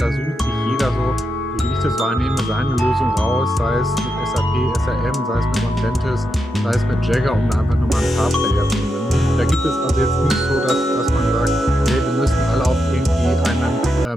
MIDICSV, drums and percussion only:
0, 0, Header, 1, 2, 480
1, 0, Start_track
1, 0, Tempo, 790514
1, 963, Time_signature, 4, 2, 24, 8
1, 8532, End_track
2, 0, Start_track
2, 0, Title_t, "Drums"
2, 0, Note_on_c, 9, 36, 86
2, 0, Note_on_c, 9, 42, 77
2, 58, Note_off_c, 9, 42, 0
2, 60, Note_off_c, 9, 36, 0
2, 239, Note_on_c, 9, 42, 68
2, 242, Note_on_c, 9, 36, 80
2, 300, Note_off_c, 9, 42, 0
2, 303, Note_off_c, 9, 36, 0
2, 482, Note_on_c, 9, 42, 69
2, 488, Note_on_c, 9, 38, 94
2, 542, Note_off_c, 9, 42, 0
2, 548, Note_off_c, 9, 38, 0
2, 718, Note_on_c, 9, 42, 64
2, 778, Note_off_c, 9, 42, 0
2, 962, Note_on_c, 9, 36, 97
2, 965, Note_on_c, 9, 42, 74
2, 1023, Note_off_c, 9, 36, 0
2, 1025, Note_off_c, 9, 42, 0
2, 1202, Note_on_c, 9, 42, 66
2, 1263, Note_off_c, 9, 42, 0
2, 1319, Note_on_c, 9, 36, 79
2, 1380, Note_off_c, 9, 36, 0
2, 1441, Note_on_c, 9, 42, 77
2, 1454, Note_on_c, 9, 38, 89
2, 1501, Note_off_c, 9, 42, 0
2, 1515, Note_off_c, 9, 38, 0
2, 1689, Note_on_c, 9, 42, 66
2, 1749, Note_off_c, 9, 42, 0
2, 1924, Note_on_c, 9, 36, 80
2, 1924, Note_on_c, 9, 42, 81
2, 1985, Note_off_c, 9, 36, 0
2, 1985, Note_off_c, 9, 42, 0
2, 2166, Note_on_c, 9, 42, 66
2, 2168, Note_on_c, 9, 36, 87
2, 2226, Note_off_c, 9, 42, 0
2, 2228, Note_off_c, 9, 36, 0
2, 2410, Note_on_c, 9, 42, 74
2, 2416, Note_on_c, 9, 38, 95
2, 2471, Note_off_c, 9, 42, 0
2, 2477, Note_off_c, 9, 38, 0
2, 2649, Note_on_c, 9, 42, 63
2, 2710, Note_off_c, 9, 42, 0
2, 2884, Note_on_c, 9, 42, 74
2, 2887, Note_on_c, 9, 36, 97
2, 2945, Note_off_c, 9, 42, 0
2, 2948, Note_off_c, 9, 36, 0
2, 3122, Note_on_c, 9, 42, 62
2, 3182, Note_off_c, 9, 42, 0
2, 3364, Note_on_c, 9, 42, 75
2, 3378, Note_on_c, 9, 38, 92
2, 3425, Note_off_c, 9, 42, 0
2, 3439, Note_off_c, 9, 38, 0
2, 3505, Note_on_c, 9, 38, 34
2, 3565, Note_off_c, 9, 38, 0
2, 3608, Note_on_c, 9, 36, 74
2, 3614, Note_on_c, 9, 42, 72
2, 3668, Note_off_c, 9, 36, 0
2, 3674, Note_off_c, 9, 42, 0
2, 3849, Note_on_c, 9, 36, 87
2, 3850, Note_on_c, 9, 42, 77
2, 3862, Note_on_c, 9, 38, 48
2, 3910, Note_off_c, 9, 36, 0
2, 3910, Note_off_c, 9, 42, 0
2, 3922, Note_off_c, 9, 38, 0
2, 3979, Note_on_c, 9, 38, 42
2, 4040, Note_off_c, 9, 38, 0
2, 4087, Note_on_c, 9, 42, 67
2, 4148, Note_off_c, 9, 42, 0
2, 4207, Note_on_c, 9, 48, 56
2, 4268, Note_off_c, 9, 48, 0
2, 4329, Note_on_c, 9, 47, 68
2, 4332, Note_on_c, 9, 42, 72
2, 4390, Note_off_c, 9, 47, 0
2, 4393, Note_off_c, 9, 42, 0
2, 4564, Note_on_c, 9, 42, 59
2, 4566, Note_on_c, 9, 43, 85
2, 4625, Note_off_c, 9, 42, 0
2, 4627, Note_off_c, 9, 43, 0
2, 4685, Note_on_c, 9, 43, 83
2, 4746, Note_off_c, 9, 43, 0
2, 4807, Note_on_c, 9, 49, 104
2, 4808, Note_on_c, 9, 36, 102
2, 4808, Note_on_c, 9, 51, 66
2, 4868, Note_off_c, 9, 49, 0
2, 4868, Note_off_c, 9, 51, 0
2, 4869, Note_off_c, 9, 36, 0
2, 5045, Note_on_c, 9, 51, 63
2, 5106, Note_off_c, 9, 51, 0
2, 5165, Note_on_c, 9, 36, 84
2, 5225, Note_off_c, 9, 36, 0
2, 5283, Note_on_c, 9, 51, 75
2, 5296, Note_on_c, 9, 38, 104
2, 5343, Note_off_c, 9, 51, 0
2, 5357, Note_off_c, 9, 38, 0
2, 5533, Note_on_c, 9, 51, 69
2, 5593, Note_off_c, 9, 51, 0
2, 5763, Note_on_c, 9, 51, 75
2, 5768, Note_on_c, 9, 36, 97
2, 5824, Note_off_c, 9, 51, 0
2, 5829, Note_off_c, 9, 36, 0
2, 6006, Note_on_c, 9, 51, 62
2, 6011, Note_on_c, 9, 36, 92
2, 6067, Note_off_c, 9, 51, 0
2, 6072, Note_off_c, 9, 36, 0
2, 6255, Note_on_c, 9, 51, 63
2, 6261, Note_on_c, 9, 38, 114
2, 6316, Note_off_c, 9, 51, 0
2, 6321, Note_off_c, 9, 38, 0
2, 6488, Note_on_c, 9, 51, 58
2, 6549, Note_off_c, 9, 51, 0
2, 6729, Note_on_c, 9, 36, 107
2, 6729, Note_on_c, 9, 51, 69
2, 6789, Note_off_c, 9, 51, 0
2, 6790, Note_off_c, 9, 36, 0
2, 6963, Note_on_c, 9, 51, 60
2, 7024, Note_off_c, 9, 51, 0
2, 7200, Note_on_c, 9, 51, 71
2, 7213, Note_on_c, 9, 38, 105
2, 7261, Note_off_c, 9, 51, 0
2, 7274, Note_off_c, 9, 38, 0
2, 7446, Note_on_c, 9, 36, 88
2, 7450, Note_on_c, 9, 51, 63
2, 7507, Note_off_c, 9, 36, 0
2, 7511, Note_off_c, 9, 51, 0
2, 7680, Note_on_c, 9, 51, 69
2, 7684, Note_on_c, 9, 36, 98
2, 7741, Note_off_c, 9, 51, 0
2, 7745, Note_off_c, 9, 36, 0
2, 7926, Note_on_c, 9, 51, 63
2, 7928, Note_on_c, 9, 36, 96
2, 7987, Note_off_c, 9, 51, 0
2, 7989, Note_off_c, 9, 36, 0
2, 8167, Note_on_c, 9, 51, 68
2, 8172, Note_on_c, 9, 38, 109
2, 8227, Note_off_c, 9, 51, 0
2, 8233, Note_off_c, 9, 38, 0
2, 8404, Note_on_c, 9, 51, 57
2, 8465, Note_off_c, 9, 51, 0
2, 8532, End_track
0, 0, End_of_file